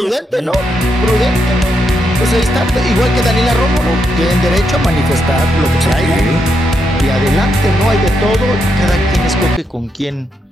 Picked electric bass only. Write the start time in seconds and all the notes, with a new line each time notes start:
0.54 B1
0.82 B1
1.08 B1
1.35 B1
1.62 B1
1.89 E2
2.15 B1
2.42 F#2
2.69 B1
2.96 B1
3.23 B1
3.51 B1
4.04 B1
4.30 B1
4.58 F#1
4.85 E1
5.11 E1
5.38 E1
5.66 E1
5.92 E1
6.19 A1
6.47 E1
6.73 F#1
7.00 G1
7.28 G1
7.54 G1
7.82 G1
8.08 G1
8.35 G1
8.63 G1
8.88 C#2
9.15 B1
9.43 B1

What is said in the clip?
Prudente, ¿no? Prudente, ¿no? Pues ahí están, igual que Daniela Romo, Raúl, tienen derecho a manifestar lo que traigan. Sí. Y adelante, ¿no? Hay de todo y cada quien escoge con quién,